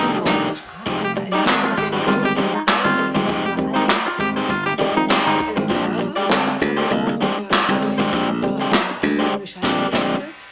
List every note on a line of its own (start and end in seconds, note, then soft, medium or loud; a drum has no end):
0.00 0.17 F1 loud
0.00 0.16 D#3 loud
0.00 0.16 G3 loud
0.00 0.16 A3 loud
0.00 0.17 D4 loud
0.00 0.12 D#4 loud
0.00 0.16 D#4 loud
0.00 0.16 G4 loud
0.00 0.16 A4 loud
0.00 0.16 D#5 medium
0.24 0.47 F1 loud
0.24 0.46 D#3 loud
0.24 0.46 G3 loud
0.24 0.47 A3 loud
0.24 0.47 D4 loud
0.24 0.47 D#4 loud
0.24 0.42 D#4 loud
0.24 0.47 G4 loud
0.24 0.47 A4 loud
0.24 0.48 D5 loud
0.24 kick loud
0.24 snare loud
0.24 crash loud
0.86 1.23 F1 medium
0.86 0.97 F3 medium
0.86 1.03 G#3 medium
0.86 1.03 D#4 medium
0.86 1.03 G4 medium
0.86 1.02 C5 medium
0.86 kick loud
0.86 closed hi-hat loud
0.86 muted conga soft
1.03 1.12 G4 medium
1.03 muted overdriven electric guitar stroke soft
1.16 1.27 G3 medium
1.16 muted overdriven electric guitar stroke soft
1.16 closed hi-hat medium
1.32 1.44 G#3 medium
1.32 1.44 D#4 medium
1.32 1.42 D#4 medium
1.32 1.43 G4 medium
1.32 1.43 D5 medium
1.32 muted clean electric guitar stroke soft
1.46 1.72 D#3 medium
1.46 1.72 G3 loud
1.46 1.73 G#3 loud
1.46 1.73 C4 loud
1.46 muted overdriven electric guitar stroke medium
1.46 snare loud
1.46 clap medium
1.46 closed hi-hat medium
1.46 high conga medium
1.63 1.74 F4 medium
1.63 muted overdriven electric guitar stroke soft
1.77 2.01 G#1 medium
1.77 1.87 G#3 medium
1.77 1.88 G4 medium
1.77 kick medium
1.77 closed hi-hat medium
1.92 2.13 G#3 medium
1.92 2.12 D#4 medium
1.92 2.12 G4 medium
1.92 2.12 C5 loud
2.06 2.31 G1 medium
2.06 2.38 D#3 loud
2.06 2.39 G3 loud
2.06 2.39 G#3 medium
2.06 2.39 C4 loud
2.06 2.21 F4 loud
2.06 muted clean electric guitar stroke soft
2.06 closed hi-hat medium
2.06 muted conga medium
2.23 2.33 G#3 medium
2.23 2.33 G4 loud
2.23 muted overdriven electric guitar stroke soft
2.23 closed hi-hat soft
2.36 2.48 G3 medium
2.36 2.53 G#3 medium
2.36 2.54 D#4 medium
2.36 2.53 G4 medium
2.36 2.53 C5 medium
2.36 closed hi-hat medium
2.36 muted conga medium
2.36 low conga medium
2.54 2.63 D#4 medium
2.54 muted overdriven electric guitar stroke soft
2.67 muted overdriven electric guitar stroke soft
2.67 muted slap bass stroke medium
2.67 muted clean electric guitar stroke soft
2.67 snare loud
2.67 clap loud
2.67 closed hi-hat loud
2.67 high conga medium
2.84 2.95 G1 medium
2.84 3.16 D#3 loud
2.84 3.16 G3 loud
2.84 3.16 G#3 medium
2.84 3.16 C4 loud
2.84 3.08 F4 loud
2.84 muted overdriven electric guitar stroke medium
2.98 3.09 G#3 medium
2.98 open hi-hat medium
3.14 3.25 G1 loud
3.14 3.24 F3 medium
3.14 3.26 G#3 medium
3.14 3.27 D#4 medium
3.14 3.28 G4 medium
3.14 3.28 C5 medium
3.14 high conga medium
3.27 3.65 F1 loud
3.27 3.39 F3 medium
3.27 3.44 G#3 medium
3.27 3.45 D#4 medium
3.27 3.45 G4 loud
3.27 3.44 C5 loud
3.27 kick loud
3.27 closed hi-hat loud
3.27 muted conga soft
3.45 3.53 G4 medium
3.45 muted overdriven electric guitar stroke soft
3.57 3.83 D#3 loud
3.57 3.84 G3 medium
3.57 3.69 G3 medium
3.57 3.84 G#3 medium
3.57 3.84 C4 loud
3.57 muted overdriven electric guitar stroke soft
3.57 kick medium
3.57 closed hi-hat medium
3.74 3.86 G#3 medium
3.74 3.83 D#4 loud
3.74 3.86 D#4 medium
3.74 3.85 G4 medium
3.74 3.85 C5 medium
3.74 muted clean electric guitar stroke soft
3.88 muted overdriven electric guitar stroke soft
3.88 snare loud
3.88 clap medium
3.88 closed hi-hat medium
3.88 high conga medium
4.05 4.16 F4 medium
4.05 muted overdriven electric guitar stroke medium
4.18 4.42 G#1 medium
4.18 4.50 D#3 medium
4.18 4.50 G3 medium
4.18 4.50 G#3 medium
4.18 4.30 G#3 medium
4.18 4.51 C4 loud
4.18 4.30 G4 loud
4.18 kick medium
4.18 closed hi-hat medium
4.36 4.50 G#3 medium
4.36 4.50 D#4 medium
4.36 4.49 G4 medium
4.36 4.49 C5 loud
4.49 4.72 G1 medium
4.49 4.63 F4 loud
4.49 muted clean electric guitar stroke soft
4.49 kick loud
4.49 closed hi-hat loud
4.49 muted conga soft
4.66 4.74 G4 medium
4.66 muted overdriven electric guitar stroke medium
4.66 closed hi-hat medium
4.78 4.89 G3 medium
4.78 4.95 G#3 medium
4.78 4.95 D#4 medium
4.78 4.95 G4 medium
4.78 4.95 D5 loud
4.78 closed hi-hat medium
4.78 muted conga medium
4.78 low conga medium
4.95 5.21 D#3 loud
4.95 5.05 F3 medium
4.95 5.21 G3 loud
4.95 5.21 G#3 medium
4.95 5.21 C4 loud
4.95 5.05 D#4 loud
4.95 muted overdriven electric guitar stroke soft
4.95 closed hi-hat soft
5.09 5.37 G#3 medium
5.09 5.38 D#4 loud
5.09 5.38 G4 loud
5.09 5.38 C5 loud
5.09 muted slap bass stroke medium
5.09 snare loud
5.09 clap loud
5.09 closed hi-hat loud
5.09 high conga medium
5.26 5.37 G1 medium
5.26 5.35 G#3 medium
5.26 5.50 D#4 loud
5.40 muted overdriven electric guitar stroke soft
5.40 muted clean electric guitar stroke soft
5.40 kick loud
5.40 open hi-hat medium
5.56 5.67 G#1 medium
5.56 5.70 D#3 loud
5.56 5.70 G3 medium
5.56 5.70 G#3 medium
5.56 5.65 C4 medium
5.56 5.71 C4 loud
5.56 muted overdriven electric guitar stroke medium
5.56 high conga medium
5.69 6.07 A#1 loud
5.69 5.80 F3 medium
5.69 5.86 G#3 medium
5.69 5.86 D4 medium
5.69 5.85 G4 medium
5.69 5.84 C5 medium
5.69 kick loud
5.69 closed hi-hat medium
5.69 muted conga soft
5.85 muted overdriven electric guitar stroke soft
5.98 6.11 G3 medium
5.98 muted overdriven electric guitar stroke soft
5.98 closed hi-hat medium
6.16 6.28 G#3 medium
6.16 6.28 D4 medium
6.16 6.27 G4 medium
6.16 6.27 D5 medium
6.16 muted clean electric guitar stroke soft
6.29 6.56 D3 loud
6.29 6.56 G3 medium
6.29 6.56 G#3 medium
6.29 6.57 C4 loud
6.29 muted overdriven electric guitar stroke soft
6.29 snare loud
6.29 clap loud
6.29 closed hi-hat loud
6.29 high conga medium
6.47 muted overdriven electric guitar stroke soft
6.61 6.85 D2 loud
6.61 6.72 G#3 medium
6.61 kick medium
6.61 closed hi-hat medium
6.77 6.91 G#3 medium
6.77 6.91 D4 medium
6.77 6.90 G4 loud
6.77 6.90 C5 loud
6.90 7.14 C2 medium
6.90 7.22 D3 loud
6.90 7.23 G3 loud
6.90 7.23 G#3 loud
6.90 7.23 A#3 loud
6.90 muted clean electric guitar stroke soft
6.90 closed hi-hat medium
6.90 muted conga medium
7.07 7.17 G#3 medium
7.07 muted overdriven electric guitar stroke medium
7.07 closed hi-hat medium
7.21 7.32 G3 medium
7.21 7.38 G#3 medium
7.21 7.38 D4 medium
7.21 7.37 G4 medium
7.21 7.36 C5 medium
7.21 closed hi-hat medium
7.21 muted conga medium
7.21 low conga medium
7.37 muted overdriven electric guitar stroke soft
7.37 closed hi-hat medium
7.50 muted overdriven electric guitar stroke soft
7.50 muted slap bass stroke soft
7.50 muted clean electric guitar stroke soft
7.50 snare loud
7.50 clap loud
7.50 closed hi-hat loud
7.50 high conga medium
7.68 7.79 C2 medium
7.68 8.00 D3 loud
7.68 8.00 G3 loud
7.68 8.00 G#3 loud
7.68 8.01 C4 loud
7.68 muted overdriven electric guitar stroke soft
7.83 7.92 G#3 medium
7.83 open hi-hat medium
7.98 8.09 G#1 medium
7.98 8.08 F3 medium
7.98 8.12 G#3 medium
7.98 8.12 D4 medium
7.98 8.12 G4 medium
7.98 8.11 C5 medium
7.98 high conga medium
8.13 8.49 A#1 loud
8.13 8.23 F3 medium
8.13 8.29 G#3 medium
8.13 8.29 D4 medium
8.13 8.29 G4 medium
8.13 8.28 C5 medium
8.13 kick loud
8.13 closed hi-hat medium
8.13 muted conga soft
8.29 muted overdriven electric guitar stroke soft
8.41 8.68 D3 loud
8.41 8.68 G3 loud
8.41 8.53 G3 medium
8.41 8.68 G#3 loud
8.41 8.68 C4 loud
8.41 muted overdriven electric guitar stroke soft
8.41 kick medium
8.41 closed hi-hat medium
8.60 8.71 G#3 medium
8.60 8.70 D4 medium
8.60 8.70 G4 medium
8.60 8.70 C5 medium
8.60 muted clean electric guitar stroke soft
8.71 muted overdriven electric guitar stroke soft
8.71 snare loud
8.71 clap medium
8.71 closed hi-hat loud
8.71 high conga medium
8.89 muted overdriven electric guitar stroke medium
9.03 9.26 D2 medium
9.03 9.33 D3 medium
9.03 9.33 G3 medium
9.03 9.13 G#3 medium
9.03 9.33 G#3 medium
9.03 9.34 D4 medium
9.03 kick medium
9.03 closed hi-hat medium
9.19 9.33 G#3 medium
9.19 9.33 D4 medium
9.19 9.33 G4 medium
9.19 9.32 C5 medium
9.62 9.85 A#1 loud
9.62 9.84 D3 loud
9.62 9.85 G3 loud
9.62 9.84 G#3 loud
9.62 9.85 G#3 loud
9.62 9.85 C4 loud
9.62 9.84 D4 loud
9.62 9.85 G4 loud
9.62 9.85 D5 loud
9.62 kick loud
9.62 snare loud
9.62 crash medium
9.92 10.15 A#1 loud
9.92 10.15 D3 loud
9.92 10.15 G3 loud
9.92 10.14 G#3 loud
9.92 10.15 G#3 loud
9.92 10.16 C4 loud
9.92 10.14 D4 loud
9.92 10.15 G4 loud
9.92 10.15 C5 loud
9.92 kick loud
9.92 snare loud
9.92 crash medium